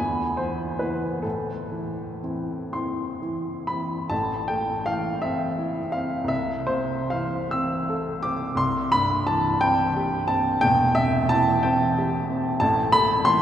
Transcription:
upright piano
Already playing: G#5
0.00 E2
0.37 E3 E4 C5
0.79 B3 E4 B4
1.22 A2 A4
1.72 E3 E4
2.24 C4 E4
2.73 C4 E4 C6
3.22 E3 E4
3.67 C4 E4 B5
4.10 A1 A2 A5
4.48 A3 G5
4.86 E3 F5
5.22 C4 E5
5.59 E4
5.92 C4 F5
6.24 C2
6.28 E5
6.67 C3 C5
7.10 E3 F5
7.51 C4 E6
7.90 A4
8.23 C4 D6
8.55 C2 C6
8.92 G2 B5
9.27 E3 A5
9.61 C4 G5
9.96 G4
10.28 C4 A5
10.61 E1 E2 G5
10.95 C3 E5
11.29 E3 A5
11.63 C4 G5
11.98 G4
12.30 C4
12.60 A1 A2 A5
12.92 A3 B5
13.25 E3 C6

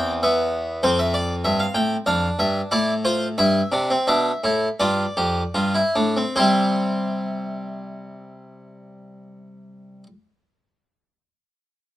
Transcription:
harpsichord
Already playing: E2 C4 G5
0.23 B3 E5
0.83 F2 C4 C5
0.99 E5
1.14 D5
1.45 G2 E5
1.60 F5
1.75 A2 G5
2.06 F2 D4 F5
2.39 G2 E5
2.71 A2 E4 D5
3.05 F4 C5
3.38 G2 E4 E5
3.72 C3 D4
3.90 C4
4.07 B2 D4 E5
4.44 A2 E4
4.80 G2 F4 D5
5.17 F2 G4
5.54 G2 F4
5.75 E4
5.95 A2 D4
6.17 C4
6.36 C3 G3 C4 E4 C5

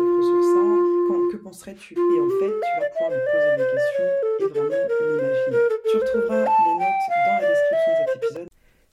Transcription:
recorder
Already playing: F4
1.96 F4
2.30 G4
2.48 A4
2.62 F5
2.81 D5
2.95 E5
3.10 C5
3.27 D5
3.58 C5
3.77 D5
3.93 C#5
4.23 A4
4.40 G4
4.55 A4
4.71 C#5
4.89 A#4
5.19 C5
5.52 A#4
5.70 A4
5.84 A4
6.02 C5
6.14 A#4
6.31 C5
6.47 A5
6.79 G5
7.10 F5
7.41 D5
7.73 E5
8.07 C5
8.22 A#4

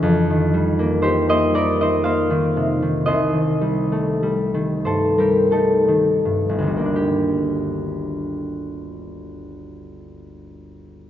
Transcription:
harp
Already playing: D#5
0.03 F2
0.30 D#3
0.54 G3
0.79 A#3
1.02 D#4 G4 C5
1.29 A#3 C5 D#5
1.54 G3 A#4 D5
1.81 D#4 C5 D#5
2.04 A#3 C5 F5
2.30 D#3
2.57 C3
2.82 D#3
3.06 C2 C5 D#5
3.33 D#3
3.61 G3
3.92 A3
4.23 G3
4.54 D#3
4.85 G2 A4 C5
5.18 G3 G4 A#4
5.51 A3 D#4 A4
5.88 D#3
6.25 G2
6.49 G1
6.58 D2
6.63 D#3
6.67 G3
6.77 A#3
6.85 D4
6.96 G4

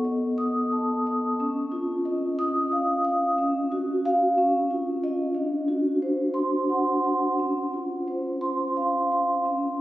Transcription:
vibraphone
Already playing: B3 A4
0.05 D#5
0.38 D#6
0.72 A5
1.07 D#6
1.40 C#4
1.72 F4
2.05 D#5
2.39 D#6
2.72 F5
3.05 D#6
3.38 C#4
3.72 F#4
4.05 F#4 F5
4.38 C#4
4.71 F4
5.03 F4 D#5
5.34 D4
5.68 F#4
6.02 C5
6.34 C6
6.69 F#5
7.04 C6
7.39 C#4
7.74 F4
8.08 C5
8.41 C6
8.77 F5
9.12 C6
9.45 C#4

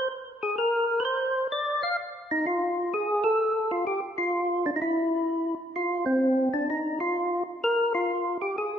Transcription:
tonewheel organ
0.43 G#4
0.58 A#4
1.00 B4
1.05 C5
1.52 D5
1.83 F5
2.31 D#4
2.46 F4
2.94 G#4
3.24 A4
3.71 F4
3.87 G4
4.18 F4
4.66 D4
4.76 D#4
4.82 E4
5.76 F4
6.06 C4
6.54 D4
6.70 D#4
7.00 F4
7.64 A#4
7.95 F4
8.42 G4
8.58 G#4

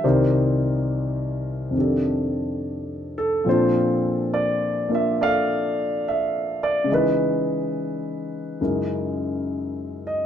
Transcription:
grand piano
0.04 C2 C3 D#3 D#4 G4 A#4 C5 D5
1.70 F2 C3 D#3
1.77 D4 G4 A4
3.18 A4
3.44 A#2 F3 C4 D4
3.49 F4 A4 C5
4.34 D5
4.88 A#3 D4 F4 D5
4.95 E5
5.21 A4 D5 F5
6.08 E5
6.63 D5
6.84 C#3 G#3
6.89 E3 D#4 E4 D#5
6.94 B4
8.61 F#2 C#3 G#3 D#4 E4 A#4
10.07 D#5

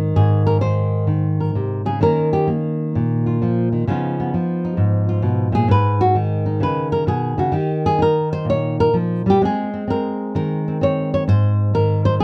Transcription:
nylon-string guitar
Already playing: G#2 D#3 C4 F#4
0.16 G#2 G#4
0.47 A#4
0.61 D#3 C5
1.07 D#3
1.40 A#4
1.55 C3
1.86 C#3 G#4
2.01 D#3 A#3 C#4 A#4
2.33 G4
2.47 A#3
2.95 A#2
3.26 F4
3.42 F3
3.72 D#3
3.87 C#3 F3 B3 D#4 F4
4.20 B3
4.34 F3
4.65 D#4
4.77 G#2
5.09 F4
5.22 B2
5.52 A#2 G#4
5.68 G#2 B4
6.01 F#4
6.15 D#3
6.46 D#4
6.60 C#3 B4
6.92 A#4
7.07 B2 G#4
7.38 C#3 F#4
7.52 D#3 D#4 G4
7.86 G#4
7.99 D#4 A#4
8.33 C5
8.45 A#2
8.50 C#5
8.80 A#4
8.94 F3
9.26 G3 G4
9.41 G#3 C4 G#4
9.74 C4
9.88 C4 A#4
10.35 D#3 A#4
10.68 C4
10.81 C4 C#5
11.14 C#5
11.28 G#2 C5
11.74 D#3 A#4
12.05 C5
12.20 D#3 G#4

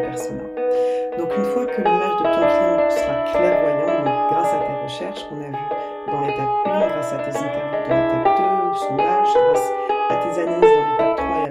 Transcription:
steel-string acoustic guitar
Already playing: B2 D#4
0.03 B3
0.20 B3
0.57 B3
0.75 B2
1.12 B3
1.31 C#3
1.68 D#3
1.85 E2 G#4
2.24 E4
2.41 E3 D4
2.78 D4
2.96 B2 E4
3.34 D4
3.51 E3 G#3
3.88 E4
4.06 E2 G#4
4.44 D4
4.60 E3 D4
4.99 D4
5.17 B2
5.54 G#4
5.71 E3 D4
6.08 G#4
6.25 E2 G#4
6.65 D#4
6.80 E3 D4 E4
7.19 D4
7.34 B2 C#4
7.48 D4
7.73 G#3
7.89 E3 E4
8.25 G4
8.44 E2
8.82 D4
8.98 E3 G#4
9.35 B4
9.54 B2 G4
9.89 G#4
10.10 E3 D4
10.47 E4
10.62 A2 A4
10.99 E4
11.18 E3 C#4

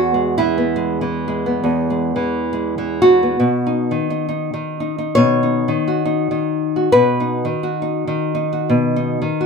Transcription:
nylon-string guitar
Already playing: E2 B3 F#4
0.14 G#3
0.38 E3 E4
0.58 B3
0.76 G#3
1.01 E3
1.28 G#3
1.46 B3
1.64 E2
1.90 G#3
2.16 E3
2.53 G#3
2.78 E3
3.02 F#4
3.23 B3
3.40 B2
3.67 D#4
3.91 D#3
4.10 D#4
4.29 D#4
4.54 D#3
4.80 D#4
4.98 D#4
5.15 B2 C#5
5.43 D#4
5.68 D#3
5.88 F#4
6.05 D#4
6.31 D#3
6.76 F#4
6.92 B2 B4
7.20 D#4
7.45 D#3
7.63 F#4
7.82 D#4
8.07 D#3
8.35 D#4
8.53 F#4
8.69 B2
8.96 D#4
9.22 D#3
9.41 F#4

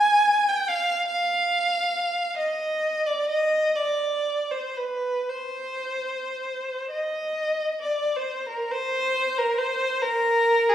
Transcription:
violin
Already playing: G#5
0.49 G5
0.69 F5
1.08 F5
2.38 D#5
3.07 D5
3.29 D#5
3.76 D5
4.51 C5
4.77 B4
5.29 C5
6.91 D#5
7.82 D5
8.16 C5
8.49 A#4
8.71 C5
9.39 A#4
9.59 C5
10.02 A#4
10.69 G#4

